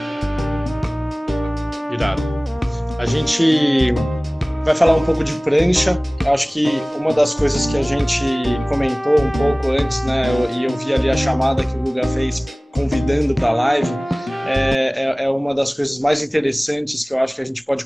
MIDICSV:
0, 0, Header, 1, 7, 480
1, 0, Start_track
1, 0, Tempo, 895924
1, 1885, Time_signature, 4, 2, 24, 8
1, 7902, End_track
2, 0, Start_track
2, 0, Title_t, "Upright piano"
2, 0, Program_c, 0, 0
2, 201, Note_on_c, 0, 62, 97
2, 203, Note_on_c, 0, 67, 90
2, 206, Note_on_c, 0, 70, 88
2, 208, Note_on_c, 0, 74, 98
2, 306, Note_off_c, 0, 62, 0
2, 307, Note_off_c, 0, 67, 0
2, 308, Note_off_c, 0, 70, 0
2, 309, Note_off_c, 0, 74, 0
2, 681, Note_on_c, 0, 62, 83
2, 683, Note_on_c, 0, 67, 78
2, 685, Note_on_c, 0, 70, 81
2, 688, Note_on_c, 0, 74, 91
2, 786, Note_off_c, 0, 62, 0
2, 787, Note_off_c, 0, 67, 0
2, 788, Note_off_c, 0, 70, 0
2, 789, Note_off_c, 0, 74, 0
2, 834, Note_on_c, 0, 74, 26
2, 835, Note_on_c, 0, 70, 23
2, 871, Note_off_c, 0, 70, 0
2, 871, Note_off_c, 0, 74, 0
2, 1161, Note_on_c, 0, 62, 79
2, 1162, Note_on_c, 0, 67, 75
2, 1165, Note_on_c, 0, 70, 78
2, 1168, Note_on_c, 0, 74, 100
2, 1266, Note_off_c, 0, 62, 0
2, 1266, Note_off_c, 0, 67, 0
2, 1268, Note_off_c, 0, 70, 0
2, 1269, Note_off_c, 0, 74, 0
2, 1640, Note_on_c, 0, 62, 82
2, 1641, Note_on_c, 0, 67, 75
2, 1644, Note_on_c, 0, 70, 77
2, 1646, Note_on_c, 0, 74, 89
2, 1745, Note_off_c, 0, 62, 0
2, 1746, Note_off_c, 0, 67, 0
2, 1747, Note_off_c, 0, 70, 0
2, 1748, Note_off_c, 0, 74, 0
2, 2120, Note_on_c, 0, 63, 91
2, 2121, Note_on_c, 0, 67, 91
2, 2123, Note_on_c, 0, 72, 96
2, 2126, Note_on_c, 0, 75, 107
2, 2225, Note_off_c, 0, 63, 0
2, 2226, Note_off_c, 0, 67, 0
2, 2227, Note_off_c, 0, 72, 0
2, 2228, Note_off_c, 0, 75, 0
2, 2601, Note_on_c, 0, 63, 82
2, 2603, Note_on_c, 0, 67, 77
2, 2605, Note_on_c, 0, 72, 75
2, 2607, Note_on_c, 0, 75, 100
2, 2705, Note_off_c, 0, 63, 0
2, 2706, Note_off_c, 0, 67, 0
2, 2708, Note_off_c, 0, 72, 0
2, 2708, Note_off_c, 0, 75, 0
2, 2753, Note_on_c, 0, 72, 22
2, 2754, Note_on_c, 0, 75, 24
2, 2790, Note_off_c, 0, 72, 0
2, 2791, Note_off_c, 0, 75, 0
2, 3082, Note_on_c, 0, 63, 92
2, 3083, Note_on_c, 0, 67, 76
2, 3086, Note_on_c, 0, 72, 82
2, 3088, Note_on_c, 0, 75, 89
2, 3186, Note_off_c, 0, 63, 0
2, 3187, Note_off_c, 0, 67, 0
2, 3188, Note_off_c, 0, 72, 0
2, 3189, Note_off_c, 0, 75, 0
2, 3561, Note_on_c, 0, 63, 83
2, 3563, Note_on_c, 0, 67, 80
2, 3565, Note_on_c, 0, 72, 70
2, 3567, Note_on_c, 0, 75, 97
2, 3666, Note_off_c, 0, 63, 0
2, 3667, Note_off_c, 0, 67, 0
2, 3668, Note_off_c, 0, 72, 0
2, 3669, Note_off_c, 0, 75, 0
2, 4041, Note_on_c, 0, 62, 97
2, 4043, Note_on_c, 0, 67, 92
2, 4046, Note_on_c, 0, 70, 91
2, 4047, Note_on_c, 0, 74, 106
2, 4145, Note_off_c, 0, 62, 0
2, 4147, Note_off_c, 0, 67, 0
2, 4148, Note_off_c, 0, 70, 0
2, 4149, Note_off_c, 0, 74, 0
2, 4521, Note_on_c, 0, 62, 82
2, 4523, Note_on_c, 0, 67, 84
2, 4526, Note_on_c, 0, 70, 78
2, 4527, Note_on_c, 0, 74, 86
2, 4626, Note_off_c, 0, 62, 0
2, 4627, Note_off_c, 0, 67, 0
2, 4628, Note_off_c, 0, 70, 0
2, 4629, Note_off_c, 0, 74, 0
2, 4675, Note_on_c, 0, 70, 24
2, 4675, Note_on_c, 0, 74, 25
2, 4711, Note_off_c, 0, 70, 0
2, 4711, Note_off_c, 0, 74, 0
2, 5002, Note_on_c, 0, 62, 84
2, 5004, Note_on_c, 0, 67, 79
2, 5005, Note_on_c, 0, 70, 81
2, 5008, Note_on_c, 0, 74, 94
2, 5106, Note_off_c, 0, 62, 0
2, 5107, Note_off_c, 0, 67, 0
2, 5108, Note_off_c, 0, 70, 0
2, 5109, Note_off_c, 0, 74, 0
2, 5481, Note_on_c, 0, 62, 85
2, 5483, Note_on_c, 0, 67, 77
2, 5485, Note_on_c, 0, 70, 76
2, 5487, Note_on_c, 0, 74, 94
2, 5586, Note_off_c, 0, 62, 0
2, 5586, Note_off_c, 0, 67, 0
2, 5588, Note_off_c, 0, 70, 0
2, 5589, Note_off_c, 0, 74, 0
2, 5961, Note_on_c, 0, 63, 97
2, 5963, Note_on_c, 0, 67, 88
2, 5965, Note_on_c, 0, 72, 82
2, 5967, Note_on_c, 0, 75, 106
2, 6065, Note_off_c, 0, 63, 0
2, 6067, Note_off_c, 0, 67, 0
2, 6067, Note_off_c, 0, 72, 0
2, 6068, Note_off_c, 0, 75, 0
2, 6441, Note_on_c, 0, 63, 88
2, 6443, Note_on_c, 0, 67, 77
2, 6446, Note_on_c, 0, 72, 78
2, 6448, Note_on_c, 0, 75, 96
2, 6545, Note_off_c, 0, 63, 0
2, 6547, Note_off_c, 0, 67, 0
2, 6548, Note_off_c, 0, 72, 0
2, 6549, Note_off_c, 0, 75, 0
2, 6593, Note_on_c, 0, 72, 24
2, 6593, Note_on_c, 0, 75, 24
2, 6630, Note_off_c, 0, 72, 0
2, 6630, Note_off_c, 0, 75, 0
2, 6919, Note_on_c, 0, 63, 85
2, 6921, Note_on_c, 0, 67, 78
2, 6924, Note_on_c, 0, 72, 78
2, 6926, Note_on_c, 0, 75, 96
2, 7025, Note_off_c, 0, 63, 0
2, 7026, Note_off_c, 0, 67, 0
2, 7027, Note_off_c, 0, 72, 0
2, 7028, Note_off_c, 0, 75, 0
2, 7399, Note_on_c, 0, 63, 75
2, 7402, Note_on_c, 0, 67, 73
2, 7404, Note_on_c, 0, 72, 71
2, 7405, Note_on_c, 0, 75, 93
2, 7505, Note_off_c, 0, 63, 0
2, 7506, Note_off_c, 0, 67, 0
2, 7507, Note_off_c, 0, 72, 0
2, 7508, Note_off_c, 0, 75, 0
2, 7880, Note_on_c, 0, 62, 96
2, 7882, Note_on_c, 0, 67, 89
2, 7884, Note_on_c, 0, 70, 88
2, 7885, Note_on_c, 0, 74, 107
2, 7902, Note_off_c, 0, 62, 0
2, 7902, Note_off_c, 0, 67, 0
2, 7902, Note_off_c, 0, 70, 0
2, 7902, Note_off_c, 0, 74, 0
2, 7902, End_track
3, 0, Start_track
3, 0, Title_t, "Clean electric guitar"
3, 0, Program_c, 1, 27
3, 207, Note_on_c, 1, 62, 81
3, 209, Note_on_c, 1, 67, 81
3, 213, Note_on_c, 1, 70, 77
3, 290, Note_off_c, 1, 62, 0
3, 291, Note_off_c, 1, 67, 0
3, 293, Note_off_c, 1, 70, 0
3, 687, Note_on_c, 1, 62, 73
3, 691, Note_on_c, 1, 67, 75
3, 694, Note_on_c, 1, 70, 83
3, 770, Note_off_c, 1, 62, 0
3, 772, Note_off_c, 1, 67, 0
3, 774, Note_off_c, 1, 70, 0
3, 1166, Note_on_c, 1, 62, 74
3, 1169, Note_on_c, 1, 67, 75
3, 1173, Note_on_c, 1, 70, 76
3, 1250, Note_off_c, 1, 62, 0
3, 1251, Note_off_c, 1, 67, 0
3, 1253, Note_off_c, 1, 70, 0
3, 1645, Note_on_c, 1, 62, 81
3, 1648, Note_on_c, 1, 67, 86
3, 1652, Note_on_c, 1, 70, 88
3, 1729, Note_off_c, 1, 62, 0
3, 1731, Note_off_c, 1, 67, 0
3, 1733, Note_off_c, 1, 70, 0
3, 2126, Note_on_c, 1, 63, 80
3, 2129, Note_on_c, 1, 67, 78
3, 2131, Note_on_c, 1, 72, 79
3, 2210, Note_off_c, 1, 63, 0
3, 2211, Note_off_c, 1, 67, 0
3, 2212, Note_off_c, 1, 72, 0
3, 2602, Note_on_c, 1, 63, 83
3, 2605, Note_on_c, 1, 67, 84
3, 2608, Note_on_c, 1, 72, 89
3, 2688, Note_off_c, 1, 63, 0
3, 2689, Note_off_c, 1, 67, 0
3, 2691, Note_off_c, 1, 72, 0
3, 3084, Note_on_c, 1, 63, 71
3, 3087, Note_on_c, 1, 67, 76
3, 3091, Note_on_c, 1, 72, 96
3, 3169, Note_off_c, 1, 63, 0
3, 3170, Note_off_c, 1, 67, 0
3, 3172, Note_off_c, 1, 72, 0
3, 3566, Note_on_c, 1, 63, 82
3, 3570, Note_on_c, 1, 67, 84
3, 3572, Note_on_c, 1, 72, 84
3, 3650, Note_off_c, 1, 63, 0
3, 3652, Note_off_c, 1, 67, 0
3, 3653, Note_off_c, 1, 72, 0
3, 4046, Note_on_c, 1, 58, 82
3, 4049, Note_on_c, 1, 62, 90
3, 4052, Note_on_c, 1, 67, 86
3, 4129, Note_off_c, 1, 58, 0
3, 4131, Note_off_c, 1, 62, 0
3, 4133, Note_off_c, 1, 67, 0
3, 4525, Note_on_c, 1, 58, 78
3, 4529, Note_on_c, 1, 62, 74
3, 4530, Note_on_c, 1, 67, 83
3, 4609, Note_off_c, 1, 58, 0
3, 4611, Note_off_c, 1, 62, 0
3, 4612, Note_off_c, 1, 67, 0
3, 5005, Note_on_c, 1, 58, 69
3, 5010, Note_on_c, 1, 62, 82
3, 5013, Note_on_c, 1, 67, 78
3, 5089, Note_off_c, 1, 58, 0
3, 5092, Note_off_c, 1, 62, 0
3, 5093, Note_off_c, 1, 67, 0
3, 5485, Note_on_c, 1, 58, 75
3, 5490, Note_on_c, 1, 62, 86
3, 5491, Note_on_c, 1, 67, 83
3, 5569, Note_off_c, 1, 58, 0
3, 5571, Note_off_c, 1, 62, 0
3, 5572, Note_off_c, 1, 67, 0
3, 5963, Note_on_c, 1, 60, 73
3, 5968, Note_on_c, 1, 63, 85
3, 5971, Note_on_c, 1, 67, 89
3, 6048, Note_off_c, 1, 60, 0
3, 6050, Note_off_c, 1, 63, 0
3, 6052, Note_off_c, 1, 67, 0
3, 6440, Note_on_c, 1, 60, 76
3, 6445, Note_on_c, 1, 63, 80
3, 6448, Note_on_c, 1, 67, 88
3, 6527, Note_off_c, 1, 60, 0
3, 6529, Note_off_c, 1, 63, 0
3, 6530, Note_off_c, 1, 67, 0
3, 6923, Note_on_c, 1, 60, 80
3, 6928, Note_on_c, 1, 63, 73
3, 6929, Note_on_c, 1, 67, 76
3, 7008, Note_off_c, 1, 60, 0
3, 7011, Note_off_c, 1, 63, 0
3, 7011, Note_off_c, 1, 67, 0
3, 7402, Note_on_c, 1, 60, 61
3, 7406, Note_on_c, 1, 63, 68
3, 7408, Note_on_c, 1, 67, 85
3, 7488, Note_off_c, 1, 60, 0
3, 7489, Note_off_c, 1, 63, 0
3, 7491, Note_off_c, 1, 67, 0
3, 7883, Note_on_c, 1, 58, 78
3, 7885, Note_on_c, 1, 62, 82
3, 7902, Note_off_c, 1, 58, 0
3, 7902, Note_off_c, 1, 62, 0
3, 7902, End_track
4, 0, Start_track
4, 0, Title_t, "Trombone"
4, 0, Program_c, 2, 57
4, 0, Note_on_c, 2, 62, 99
4, 367, Note_on_c, 2, 63, 99
4, 375, Note_off_c, 2, 62, 0
4, 696, Note_on_c, 2, 62, 98
4, 704, Note_off_c, 2, 63, 0
4, 1324, Note_on_c, 2, 58, 80
4, 1332, Note_off_c, 2, 62, 0
4, 1650, Note_off_c, 2, 58, 0
4, 1653, Note_on_c, 2, 58, 81
4, 1891, Note_on_c, 2, 60, 86
4, 1899, Note_off_c, 2, 58, 0
4, 2109, Note_off_c, 2, 60, 0
4, 2281, Note_on_c, 2, 63, 99
4, 3217, Note_off_c, 2, 63, 0
4, 3569, Note_on_c, 2, 63, 86
4, 3809, Note_on_c, 2, 62, 91
4, 3817, Note_off_c, 2, 63, 0
4, 4197, Note_on_c, 2, 65, 100
4, 4205, Note_off_c, 2, 62, 0
4, 4526, Note_off_c, 2, 65, 0
4, 4530, Note_on_c, 2, 67, 107
4, 5226, Note_off_c, 2, 67, 0
4, 5253, Note_on_c, 2, 67, 102
4, 5473, Note_off_c, 2, 67, 0
4, 5492, Note_on_c, 2, 65, 87
4, 5732, Note_on_c, 2, 63, 88
4, 5740, Note_off_c, 2, 65, 0
4, 5974, Note_on_c, 2, 60, 82
4, 5982, Note_off_c, 2, 63, 0
4, 6450, Note_off_c, 2, 60, 0
4, 7174, Note_on_c, 2, 63, 94
4, 7393, Note_off_c, 2, 63, 0
4, 7414, Note_on_c, 2, 65, 91
4, 7653, Note_on_c, 2, 67, 105
4, 7661, Note_off_c, 2, 65, 0
4, 7900, Note_off_c, 2, 67, 0
4, 7902, End_track
5, 0, Start_track
5, 0, Title_t, "Clean electric guitar"
5, 0, Program_c, 3, 27
5, 0, Note_on_c, 3, 46, 77
5, 74, Note_off_c, 3, 46, 0
5, 203, Note_on_c, 3, 50, 77
5, 314, Note_off_c, 3, 50, 0
5, 352, Note_on_c, 3, 48, 76
5, 420, Note_off_c, 3, 48, 0
5, 1072, Note_on_c, 3, 50, 73
5, 1140, Note_off_c, 3, 50, 0
5, 1163, Note_on_c, 3, 50, 79
5, 1275, Note_off_c, 3, 50, 0
5, 1404, Note_on_c, 3, 48, 74
5, 1515, Note_off_c, 3, 48, 0
5, 1555, Note_on_c, 3, 46, 68
5, 1621, Note_off_c, 3, 46, 0
5, 1644, Note_on_c, 3, 46, 72
5, 1755, Note_off_c, 3, 46, 0
5, 1884, Note_on_c, 3, 48, 83
5, 1995, Note_off_c, 3, 48, 0
5, 2123, Note_on_c, 3, 51, 70
5, 2235, Note_off_c, 3, 51, 0
5, 2995, Note_on_c, 3, 50, 69
5, 3062, Note_off_c, 3, 50, 0
5, 3085, Note_on_c, 3, 50, 80
5, 3196, Note_off_c, 3, 50, 0
5, 3325, Note_on_c, 3, 48, 73
5, 3436, Note_off_c, 3, 48, 0
5, 3563, Note_on_c, 3, 48, 75
5, 3674, Note_off_c, 3, 48, 0
5, 3803, Note_on_c, 3, 46, 74
5, 3915, Note_off_c, 3, 46, 0
5, 4042, Note_on_c, 3, 50, 82
5, 4154, Note_off_c, 3, 50, 0
5, 4192, Note_on_c, 3, 48, 74
5, 4260, Note_off_c, 3, 48, 0
5, 4912, Note_on_c, 3, 50, 77
5, 4980, Note_off_c, 3, 50, 0
5, 5002, Note_on_c, 3, 50, 83
5, 5114, Note_off_c, 3, 50, 0
5, 5243, Note_on_c, 3, 48, 75
5, 5354, Note_off_c, 3, 48, 0
5, 5392, Note_on_c, 3, 46, 68
5, 5459, Note_off_c, 3, 46, 0
5, 5482, Note_on_c, 3, 46, 74
5, 5594, Note_off_c, 3, 46, 0
5, 5724, Note_on_c, 3, 48, 84
5, 5835, Note_off_c, 3, 48, 0
5, 5963, Note_on_c, 3, 50, 69
5, 6074, Note_off_c, 3, 50, 0
5, 6833, Note_on_c, 3, 48, 63
5, 6900, Note_off_c, 3, 48, 0
5, 6921, Note_on_c, 3, 51, 80
5, 7034, Note_off_c, 3, 51, 0
5, 7164, Note_on_c, 3, 48, 67
5, 7275, Note_off_c, 3, 48, 0
5, 7406, Note_on_c, 3, 48, 78
5, 7516, Note_off_c, 3, 48, 0
5, 7643, Note_on_c, 3, 46, 81
5, 7755, Note_off_c, 3, 46, 0
5, 7885, Note_on_c, 3, 50, 75
5, 7902, Note_off_c, 3, 50, 0
5, 7902, End_track
6, 0, Start_track
6, 0, Title_t, "Fingered electric bass"
6, 0, Program_c, 4, 33
6, 118, Note_on_c, 4, 31, 91
6, 197, Note_off_c, 4, 31, 0
6, 208, Note_on_c, 4, 33, 88
6, 419, Note_off_c, 4, 33, 0
6, 446, Note_on_c, 4, 34, 91
6, 578, Note_off_c, 4, 34, 0
6, 689, Note_on_c, 4, 33, 83
6, 900, Note_off_c, 4, 33, 0
6, 1078, Note_on_c, 4, 34, 76
6, 1156, Note_off_c, 4, 34, 0
6, 1169, Note_on_c, 4, 36, 77
6, 1379, Note_off_c, 4, 36, 0
6, 1408, Note_on_c, 4, 34, 89
6, 1751, Note_off_c, 4, 34, 0
6, 2038, Note_on_c, 4, 36, 93
6, 2116, Note_off_c, 4, 36, 0
6, 2128, Note_on_c, 4, 38, 85
6, 2339, Note_off_c, 4, 38, 0
6, 2366, Note_on_c, 4, 36, 89
6, 2498, Note_off_c, 4, 36, 0
6, 2606, Note_on_c, 4, 34, 81
6, 2818, Note_off_c, 4, 34, 0
6, 2997, Note_on_c, 4, 36, 94
6, 3076, Note_off_c, 4, 36, 0
6, 3088, Note_on_c, 4, 36, 76
6, 3299, Note_off_c, 4, 36, 0
6, 3957, Note_on_c, 4, 31, 100
6, 4036, Note_off_c, 4, 31, 0
6, 4045, Note_on_c, 4, 33, 90
6, 4257, Note_off_c, 4, 33, 0
6, 4286, Note_on_c, 4, 34, 83
6, 4418, Note_off_c, 4, 34, 0
6, 4526, Note_on_c, 4, 33, 84
6, 4738, Note_off_c, 4, 33, 0
6, 4918, Note_on_c, 4, 34, 80
6, 4997, Note_off_c, 4, 34, 0
6, 5007, Note_on_c, 4, 36, 77
6, 5219, Note_off_c, 4, 36, 0
6, 5247, Note_on_c, 4, 34, 87
6, 5590, Note_off_c, 4, 34, 0
6, 5877, Note_on_c, 4, 36, 86
6, 5956, Note_off_c, 4, 36, 0
6, 5969, Note_on_c, 4, 38, 81
6, 6179, Note_off_c, 4, 38, 0
6, 6206, Note_on_c, 4, 36, 87
6, 6338, Note_off_c, 4, 36, 0
6, 6448, Note_on_c, 4, 34, 86
6, 6659, Note_off_c, 4, 34, 0
6, 6839, Note_on_c, 4, 36, 84
6, 6917, Note_off_c, 4, 36, 0
6, 6929, Note_on_c, 4, 36, 79
6, 7139, Note_off_c, 4, 36, 0
6, 7799, Note_on_c, 4, 31, 96
6, 7877, Note_off_c, 4, 31, 0
6, 7902, End_track
7, 0, Start_track
7, 0, Title_t, "Drums"
7, 113, Note_on_c, 9, 42, 59
7, 167, Note_off_c, 9, 42, 0
7, 206, Note_on_c, 9, 42, 62
7, 260, Note_off_c, 9, 42, 0
7, 355, Note_on_c, 9, 42, 54
7, 408, Note_off_c, 9, 42, 0
7, 445, Note_on_c, 9, 36, 106
7, 447, Note_on_c, 9, 42, 88
7, 452, Note_on_c, 9, 37, 105
7, 498, Note_off_c, 9, 36, 0
7, 501, Note_off_c, 9, 42, 0
7, 505, Note_off_c, 9, 37, 0
7, 595, Note_on_c, 9, 42, 52
7, 649, Note_off_c, 9, 42, 0
7, 685, Note_on_c, 9, 42, 74
7, 739, Note_off_c, 9, 42, 0
7, 840, Note_on_c, 9, 42, 54
7, 893, Note_off_c, 9, 42, 0
7, 923, Note_on_c, 9, 42, 86
7, 977, Note_off_c, 9, 42, 0
7, 1074, Note_on_c, 9, 42, 55
7, 1128, Note_off_c, 9, 42, 0
7, 1164, Note_on_c, 9, 42, 62
7, 1218, Note_off_c, 9, 42, 0
7, 1318, Note_on_c, 9, 42, 52
7, 1372, Note_off_c, 9, 42, 0
7, 1404, Note_on_c, 9, 37, 94
7, 1405, Note_on_c, 9, 36, 92
7, 1406, Note_on_c, 9, 42, 81
7, 1458, Note_off_c, 9, 37, 0
7, 1459, Note_off_c, 9, 36, 0
7, 1459, Note_off_c, 9, 42, 0
7, 1559, Note_on_c, 9, 42, 45
7, 1612, Note_off_c, 9, 42, 0
7, 1644, Note_on_c, 9, 46, 64
7, 1648, Note_on_c, 9, 37, 50
7, 1698, Note_off_c, 9, 46, 0
7, 1701, Note_off_c, 9, 37, 0
7, 1792, Note_on_c, 9, 42, 57
7, 1846, Note_off_c, 9, 42, 0
7, 1884, Note_on_c, 9, 42, 62
7, 1938, Note_off_c, 9, 42, 0
7, 2031, Note_on_c, 9, 42, 54
7, 2085, Note_off_c, 9, 42, 0
7, 2123, Note_on_c, 9, 42, 63
7, 2176, Note_off_c, 9, 42, 0
7, 2273, Note_on_c, 9, 42, 56
7, 2327, Note_off_c, 9, 42, 0
7, 2364, Note_on_c, 9, 36, 105
7, 2365, Note_on_c, 9, 42, 84
7, 2370, Note_on_c, 9, 37, 90
7, 2418, Note_off_c, 9, 36, 0
7, 2419, Note_off_c, 9, 42, 0
7, 2423, Note_off_c, 9, 37, 0
7, 2513, Note_on_c, 9, 42, 50
7, 2566, Note_off_c, 9, 42, 0
7, 2602, Note_on_c, 9, 46, 53
7, 2656, Note_off_c, 9, 46, 0
7, 2756, Note_on_c, 9, 42, 52
7, 2810, Note_off_c, 9, 42, 0
7, 2840, Note_on_c, 9, 42, 82
7, 2893, Note_off_c, 9, 42, 0
7, 2991, Note_on_c, 9, 42, 58
7, 3045, Note_off_c, 9, 42, 0
7, 3082, Note_on_c, 9, 42, 56
7, 3135, Note_off_c, 9, 42, 0
7, 3237, Note_on_c, 9, 42, 58
7, 3291, Note_off_c, 9, 42, 0
7, 3324, Note_on_c, 9, 36, 108
7, 3324, Note_on_c, 9, 37, 108
7, 3325, Note_on_c, 9, 42, 78
7, 3378, Note_off_c, 9, 36, 0
7, 3378, Note_off_c, 9, 37, 0
7, 3379, Note_off_c, 9, 42, 0
7, 3477, Note_on_c, 9, 42, 48
7, 3530, Note_off_c, 9, 42, 0
7, 3563, Note_on_c, 9, 46, 63
7, 3616, Note_off_c, 9, 46, 0
7, 3711, Note_on_c, 9, 42, 53
7, 3764, Note_off_c, 9, 42, 0
7, 3805, Note_on_c, 9, 42, 62
7, 3858, Note_off_c, 9, 42, 0
7, 3952, Note_on_c, 9, 42, 53
7, 4005, Note_off_c, 9, 42, 0
7, 4042, Note_on_c, 9, 42, 64
7, 4096, Note_off_c, 9, 42, 0
7, 4193, Note_on_c, 9, 42, 52
7, 4246, Note_off_c, 9, 42, 0
7, 4283, Note_on_c, 9, 36, 118
7, 4284, Note_on_c, 9, 42, 94
7, 4289, Note_on_c, 9, 37, 102
7, 4337, Note_off_c, 9, 36, 0
7, 4338, Note_off_c, 9, 42, 0
7, 4343, Note_off_c, 9, 37, 0
7, 4431, Note_on_c, 9, 42, 54
7, 4484, Note_off_c, 9, 42, 0
7, 4523, Note_on_c, 9, 42, 76
7, 4576, Note_off_c, 9, 42, 0
7, 4677, Note_on_c, 9, 42, 54
7, 4731, Note_off_c, 9, 42, 0
7, 4761, Note_on_c, 9, 42, 81
7, 4814, Note_off_c, 9, 42, 0
7, 4913, Note_on_c, 9, 42, 54
7, 4966, Note_off_c, 9, 42, 0
7, 5003, Note_on_c, 9, 42, 63
7, 5057, Note_off_c, 9, 42, 0
7, 5158, Note_on_c, 9, 42, 54
7, 5211, Note_off_c, 9, 42, 0
7, 5243, Note_on_c, 9, 37, 100
7, 5244, Note_on_c, 9, 42, 80
7, 5245, Note_on_c, 9, 36, 99
7, 5297, Note_off_c, 9, 37, 0
7, 5298, Note_off_c, 9, 36, 0
7, 5298, Note_off_c, 9, 42, 0
7, 5397, Note_on_c, 9, 42, 49
7, 5451, Note_off_c, 9, 42, 0
7, 5484, Note_on_c, 9, 46, 65
7, 5538, Note_off_c, 9, 46, 0
7, 5633, Note_on_c, 9, 42, 57
7, 5687, Note_off_c, 9, 42, 0
7, 5726, Note_on_c, 9, 42, 61
7, 5780, Note_off_c, 9, 42, 0
7, 5872, Note_on_c, 9, 42, 51
7, 5926, Note_off_c, 9, 42, 0
7, 5963, Note_on_c, 9, 42, 64
7, 6017, Note_off_c, 9, 42, 0
7, 6115, Note_on_c, 9, 42, 54
7, 6169, Note_off_c, 9, 42, 0
7, 6204, Note_on_c, 9, 36, 110
7, 6207, Note_on_c, 9, 42, 88
7, 6212, Note_on_c, 9, 37, 99
7, 6258, Note_off_c, 9, 36, 0
7, 6260, Note_off_c, 9, 42, 0
7, 6265, Note_off_c, 9, 37, 0
7, 6353, Note_on_c, 9, 42, 49
7, 6407, Note_off_c, 9, 42, 0
7, 6444, Note_on_c, 9, 42, 74
7, 6497, Note_off_c, 9, 42, 0
7, 6597, Note_on_c, 9, 42, 54
7, 6650, Note_off_c, 9, 42, 0
7, 6681, Note_on_c, 9, 42, 84
7, 6735, Note_off_c, 9, 42, 0
7, 6832, Note_on_c, 9, 42, 55
7, 6886, Note_off_c, 9, 42, 0
7, 6922, Note_on_c, 9, 42, 58
7, 6976, Note_off_c, 9, 42, 0
7, 7078, Note_on_c, 9, 42, 56
7, 7131, Note_off_c, 9, 42, 0
7, 7165, Note_on_c, 9, 36, 97
7, 7169, Note_on_c, 9, 38, 53
7, 7218, Note_off_c, 9, 36, 0
7, 7222, Note_off_c, 9, 38, 0
7, 7409, Note_on_c, 9, 38, 70
7, 7462, Note_off_c, 9, 38, 0
7, 7558, Note_on_c, 9, 38, 83
7, 7612, Note_off_c, 9, 38, 0
7, 7643, Note_on_c, 9, 49, 80
7, 7697, Note_off_c, 9, 49, 0
7, 7792, Note_on_c, 9, 42, 58
7, 7846, Note_off_c, 9, 42, 0
7, 7883, Note_on_c, 9, 42, 63
7, 7902, Note_off_c, 9, 42, 0
7, 7902, End_track
0, 0, End_of_file